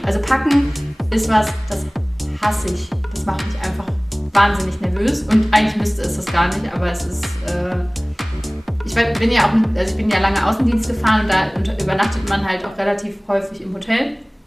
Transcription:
0.04 kick
0.28 D2, open hi-hat
0.51 kick, clap
0.64 D2
0.76 D2, open hi-hat
1.00 kick
1.12 cross-stick
1.24 D2, open hi-hat
1.36 D2
1.47 kick, clap
1.72 D2, open hi-hat
1.96 kick
2.20 D2, open hi-hat
2.44 kick, clap
2.56 D2
2.68 D2, open hi-hat
2.92 kick
3.04 cross-stick
3.16 D2, open hi-hat
3.28 D2
3.40 kick, clap
3.64 D2, open hi-hat
3.88 kick
4.12 D2, open hi-hat
4.36 kick, clap
4.48 D2
4.60 D2, open hi-hat
4.84 kick
4.96 cross-stick
5.08 D2, open hi-hat
5.20 D1
5.32 kick, clap
5.56 D2, open hi-hat
5.80 kick
6.04 D2, open hi-hat
6.28 kick, clap
6.40 D2
6.52 D2, open hi-hat
6.76 kick
6.88 cross-stick
7.00 D2, open hi-hat
7.12 D2
7.24 kick, clap
7.48 D2, open hi-hat
7.72 kick
7.96 D2, open hi-hat
8.20 kick, clap
8.32 D2
8.44 D2, open hi-hat
8.68 kick
8.80 cross-stick
8.92 D2, open hi-hat
9.04 D2
9.16 kick, clap
9.40 D2, open hi-hat
9.64 kick
9.88 D2, open hi-hat
10.12 kick, clap
10.24 D2
10.36 D2, open hi-hat
10.60 kick
10.72 cross-stick
10.84 D2, open hi-hat
10.96 D2
11.07 kick, clap
11.32 D2, open hi-hat
11.56 kick
11.80 D2, open hi-hat
11.92 cross-stick
12.03 kick, clap
12.16 D2
12.27 D2, clap, open hi-hat
12.64 cross-stick

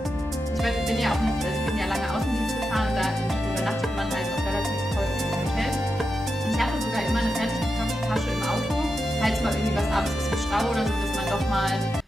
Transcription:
0.05 D2 D3 A3 C4 D4 F4, kick, shaker
0.19 shaker
0.32 C4, shaker
0.46 shaker
0.59 C4 F5, kick, low woodblock, shaker
0.73 shaker
0.86 C4, shaker
1.00 shaker
1.13 D4 G5, kick, shaker
1.27 low woodblock, shaker
1.40 C4 A5, shaker
1.55 shaker
1.67 D4, kick, cross-stick, shaker
1.81 shaker
1.94 C4 G5, low woodblock, shaker
2.08 shaker
2.21 A1 D4 G4 A5, kick, shaker
2.36 shaker
2.48 C4, shaker
2.62 low woodblock, shaker
2.75 C4 G5, kick, shaker
2.89 shaker
3.03 C4, shaker
3.16 shaker
3.29 D4 E5, kick, low woodblock, shaker
3.43 shaker
3.57 C4, shaker
3.70 shaker
3.84 D4 E5, kick, cross-stick, shaker
3.97 low woodblock, shaker
4.11 C4 A5, shaker
4.24 shaker
4.37 G1 G3 D4 F4 A#4 A#5, kick, shaker
4.51 shaker
4.65 C4, low woodblock, shaker
4.78 shaker
4.92 C4 A5, kick, shaker
5.06 shaker
5.19 C4, shaker
5.33 low woodblock, shaker
5.46 D4 G5, kick, shaker
5.59 shaker
5.73 C4, shaker
5.87 shaker
6.00 D4 G5, kick, cross-stick, low woodblock, shaker
6.14 shaker
6.27 C4 A5, shaker
6.40 shaker
6.54 A#1 A3 A#3 D4 A#5, kick, shaker
6.68 low woodblock, shaker
6.81 C4, shaker
6.95 shaker
7.08 C4, kick, shaker
7.22 shaker
7.35 C4, low woodblock, shaker
7.49 shaker
7.62 D4 F5, kick, shaker
7.75 shaker
7.89 C4 C5, shaker
8.03 low woodblock, shaker
8.16 D4 D5, kick, cross-stick, shaker
8.30 shaker
8.43 C4, shaker
8.57 shaker
8.69 D2 D3 C4 D4 F4 F5, kick, shaker
8.84 shaker
8.97 C4, shaker
9.11 shaker
9.24 C4, kick, low woodblock, shaker
9.38 shaker
9.51 C4, shaker
9.65 shaker
9.78 D4 E5, kick, shaker
9.93 low woodblock, shaker
10.05 C4 D5, shaker
10.19 shaker
10.32 D4, kick, cross-stick, shaker
10.46 shaker
10.59 C4 G5, low woodblock, shaker
10.73 shaker
10.86 A1 D4 G4 A5, kick, shaker
11.00 shaker
11.13 C4, shaker
11.27 low woodblock, shaker
11.40 C4 G5, kick, shaker
11.54 shaker
11.67 C4, shaker
11.81 shaker
11.94 D4 E5, kick, low woodblock, shaker

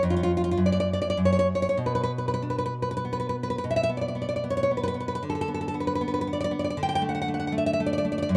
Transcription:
0.03 F2
0.10 F4
0.17 F4
0.23 F4
0.37 F4
0.44 F4
0.51 F4
0.57 F#2
0.66 D5
0.72 D5
0.80 D5
0.93 D5
1.02 D5
1.10 D5
1.17 F#2
1.25 C#5
1.33 C#5
1.39 C#5
1.55 C#5
1.62 C#5
1.69 C#5
1.77 B2
1.86 B4
1.95 B4
2.03 B4
2.18 B4
2.28 B4
2.34 B4
2.42 D4
2.50 B4
2.58 B4
2.66 B4
2.82 B4
2.91 B4
2.97 B4
3.05 B3
3.13 B4
3.20 B4
3.29 B4
3.43 B4
3.50 B4
3.58 B4
3.64 B2
3.71 E5
3.76 E5
3.83 E5
3.89 B3
3.97 D5
4.01 D5
4.08 D5
4.15 B3
4.22 D5
4.29 D5
4.36 D5
4.44 B3
4.50 C#5
4.57 C#5
4.63 C#5
4.71 B3
4.77 B4
4.83 B4
4.88 B4
4.94 B3
5.00 B4
5.08 B4
5.15 B4
5.23 D3
5.30 A4
5.35 A4
5.41 A4
5.48 B3
5.54 A4
5.61 A4
5.68 A4
5.74 B3
5.80 B4
5.87 B4
5.95 B4
6.01 B3
6.08 B4
6.14 B4
6.21 B4
6.27 B3
6.33 D5
6.41 D5
6.51 B3
6.59 D5
6.64 D5
6.70 D5
6.77 D3
6.83 G5
6.89 G5
6.95 G5
7.02 A3
7.09 F#5
7.15 F#5
7.22 F#5
7.28 A3
7.34 F#5
7.40 F#5
7.47 F#5
7.52 A3
7.58 E5
7.66 E5
7.73 E5
7.80 A3
7.86 D5
7.93 D5
7.98 D5
8.05 A3
8.12 D5
8.18 D5
8.22 D5
8.29 F#2

